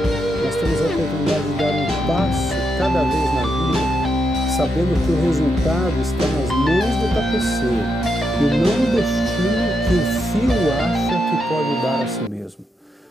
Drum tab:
HH |o---o---o-------|o---o---o---o---|o---o---o---o---|o---o---o---o---|
SD |--------o---o---|--------o-------|--------o-------|--------o-------|
T1 |-------------o--|----------------|----------------|----------------|
T2 |--------------o-|----------------|----------------|----------------|
FT |---------------o|----------------|----------------|----------------|
BD |o---o-----------|----------------|o---o---------o-|----------------|

HH |o---o-----------|
SD |----------------|
T1 |----------------|
T2 |----------------|
FT |----------------|
BD |o---o-----------|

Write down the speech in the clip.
nós temos a oportunidade de dar um passo cada vez na vida, sabendo que o resultado está nas mãos do tapeceiro e não no destino que o fio acha que pode dar a si mesmo.